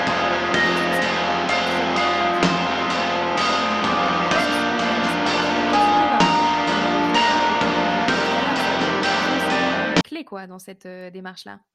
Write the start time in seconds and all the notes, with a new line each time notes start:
Already playing: F4 C5 F5 G#5
0.06 F1 F3 G#3 C4 F4 D#6, kick, crash
0.30 G#3 C4 F4
0.53 F1 F3 G#3 C4 F4 D#5 F6, kick, crash
1.01 F1 F3 G#3 C4 F4, crash
1.25 G#3 C4 F4
1.48 F1 F3 G#3 C4 F4 F5 F6, crash
1.72 G#3 C4 F4
1.96 F5 D#6, muted overdriven electric guitar stroke, crash
2.19 G#3 C4 F4, muted distorted electric guitar stroke
2.43 F1 C5 F6, snare, crash
2.66 G#3 C4 F4
2.90 F1 F3 G#3 C4 F4, crash
3.13 muted distorted electric guitar stroke
3.37 F1 F3 G#3 C4 F4 D#6, crash
3.60 G#3 C4 F4
3.84 F1 F3 G#3 C4 F4 D6, kick, crash
4.07 G#3 C4 F4
4.30 F1 F3 A#3 D4 F4 A#4 F5 C6 G6, kick, crash
4.78 F1 F3 A#3 D4 F4, crash
5.01 A#3 D4 F4, snare
5.24 F1 F3 A#3 D4 F4 F6, crash
5.49 A#3 D4 F4
5.72 G#5 D#6, muted overdriven electric guitar stroke, crash
5.95 A#3 D4 F4, muted distorted electric guitar stroke
6.19 F1 A#5 F6, snare, crash
6.43 A#3 D4 F4
6.66 F1 F3 A#3 D4 F4, crash
6.91 muted distorted electric guitar stroke
7.13 F1 F3 A#3 D4 F4 A#5 A#6, crash
7.37 A#3 D4 F4
7.61 F1 F3 A#3 D4 F4 F6, kick, crash
7.84 A#3 D4 F4
8.08 F1 C3 D#3 G3 C4 D#4 G4 A#4 G6, kick, crash
8.55 F1 D#3 G3 C4 G4, crash
8.78 G3 C4 G4, snare
9.01 F1 C3 D#3 G3 C4 G4 G6, crash
9.26 G3 C4 G4
9.49 D5 D#7, muted overdriven electric guitar stroke, crash
9.72 G3 C4 G4, muted distorted electric guitar stroke
9.96 F1 F6, snare, crash